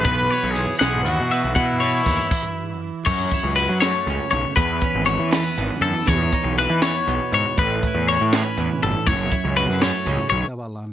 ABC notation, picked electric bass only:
X:1
M:6/8
L:1/16
Q:3/8=80
K:F#dor
V:1 name="Picked electric bass" clef=bass
B,,,2 z B,,,2 z B,,,2 D,, B,,2 B,,, | B,,4 D,, z6 z | F,,2 z C,,2 F,2 z C,, z B,,, z | E,,2 z G,,,2 E,2 z G,,, z F,, z |
E,,2 z B,,,2 E,2 z B,,, z G,, z | A,,,2 z E,,2 A,,2 z E,, z =G,,, z | F,,,2 z C,,2 F,,2 z C,, z B,,, z |]